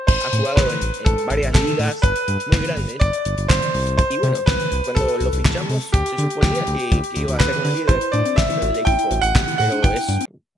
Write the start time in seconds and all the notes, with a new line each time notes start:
0.07 A1 C5, kick, crash
0.20 closed hi-hat
0.33 A2, closed hi-hat
0.45 closed hi-hat
0.56 A1 B4, kick, snare
0.69 closed hi-hat
0.81 A1, closed hi-hat
0.94 closed hi-hat
1.05 A1 A4, kick, closed hi-hat
1.18 closed hi-hat
1.30 A1, closed hi-hat
1.42 A1, closed hi-hat
1.53 A1 A4, kick, snare, clap
1.67 closed hi-hat
1.79 A2, open hi-hat
1.91 closed hi-hat
2.02 G1 B4, kick, closed hi-hat
2.16 closed hi-hat
2.28 G2, closed hi-hat
2.40 closed hi-hat
2.52 G1, kick, snare
2.65 closed hi-hat
2.77 G1, open hi-hat
2.89 closed hi-hat
3.00 G1 D5, kick, closed hi-hat
3.13 closed hi-hat
3.25 G1, closed hi-hat
3.38 G1, closed hi-hat
3.48 G1 C5, kick, snare, clap
3.62 closed hi-hat
3.74 C2, open hi-hat
3.87 closed hi-hat
3.97 C5, kick, closed hi-hat
4.11 closed hi-hat
4.23 C3, closed hi-hat
4.35 closed hi-hat
4.46 C2 B4, kick, snare
4.60 closed hi-hat
4.72 C2, closed hi-hat
4.84 closed hi-hat
4.95 C2 A4, kick, closed hi-hat
5.08 closed hi-hat
5.20 C2, closed hi-hat
5.33 C2, closed hi-hat
5.45 C2, kick, snare, clap
5.57 closed hi-hat
5.69 C3, open hi-hat
5.82 closed hi-hat
5.92 D2 G4, kick, closed hi-hat
6.06 closed hi-hat
6.18 D3, closed hi-hat
6.30 closed hi-hat
6.41 D2 G4, kick, snare
6.55 closed hi-hat
6.67 D2, closed hi-hat
6.79 closed hi-hat
6.92 D2, kick, closed hi-hat
7.04 closed hi-hat
7.16 D2, closed hi-hat
7.28 D2, closed hi-hat
7.39 D2 B4, kick, snare, clap
7.53 closed hi-hat
7.64 D3, open hi-hat
7.77 closed hi-hat
7.88 A1 E4 C5, kick, closed hi-hat
8.01 closed hi-hat
8.12 A2 D4 D5, closed hi-hat
8.25 C4, closed hi-hat
8.36 A1 E5, kick, snare
8.50 E4, closed hi-hat
8.62 A1 F#4, closed hi-hat
8.74 closed hi-hat
8.85 A1 E4 G5, kick, closed hi-hat
8.99 E4, closed hi-hat
9.11 A1 F#4, closed hi-hat
9.22 A1 F#5, closed hi-hat
9.35 A1 G4, kick, snare, clap
9.48 E4, closed hi-hat
9.58 A2 F#5, open hi-hat
9.72 D4, closed hi-hat
9.83 G1 E4 G5, kick, closed hi-hat
9.96 closed hi-hat
10.08 G2 D4, closed hi-hat
10.21 C4, closed hi-hat